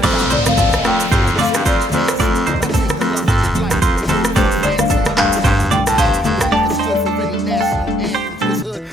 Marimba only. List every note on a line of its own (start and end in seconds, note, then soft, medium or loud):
0.05 0.17 C5 medium
0.32 0.48 D5 medium
0.48 0.53 F5 loud
0.59 0.84 F5 loud
0.87 1.41 G5 loud
1.41 1.67 F5 loud
1.67 1.79 D5 medium
1.94 2.08 C5 medium
2.10 3.13 C5 medium
4.37 4.64 C5 medium
4.64 4.71 D5 medium
4.80 5.15 F5 loud
5.18 5.73 F5 loud
5.72 5.88 G5 loud
5.88 5.98 A5 loud
5.99 6.43 F5 loud
6.42 6.52 G5 medium
6.53 6.86 A5 loud
6.89 7.51 D5 medium
7.50 7.55 F5 medium
7.62 8.38 G5 medium